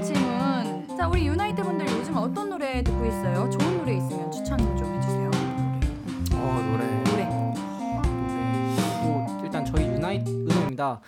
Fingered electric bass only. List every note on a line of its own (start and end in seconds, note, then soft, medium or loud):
0.00 0.30 F3 medium
0.39 0.60 F3 medium
1.01 1.11 F2 medium
1.13 1.34 F2 medium
1.50 2.02 F3 medium
2.12 2.33 F3 medium
2.74 2.84 C#2 medium
2.86 3.07 C2 medium
3.23 3.75 C3 medium
3.86 4.06 C3 medium
4.47 4.57 C2 medium
4.59 4.79 C2 medium
4.97 5.48 C3 medium
5.57 5.78 C3 medium
6.19 6.29 F2 medium
6.31 6.52 A#1 medium
6.69 7.21 A#2 medium
7.30 7.51 A#2 medium
7.92 8.02 A#1 medium
8.04 8.25 A#1 medium
8.41 8.93 A#2 medium
9.02 9.23 A#2 medium
9.65 9.75 A#1 medium
9.77 9.98 A#1 medium
10.13 10.66 A#2 medium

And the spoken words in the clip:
질문. 자 우리 유나이트 분들 요즘 어떤 노래 듣고 있어요? 좋은 노래 있으면 추천 좀 해주세요. 노래. 어 노래. 노래. 어, 노래 또 일단 저희 유나이 은호입니다.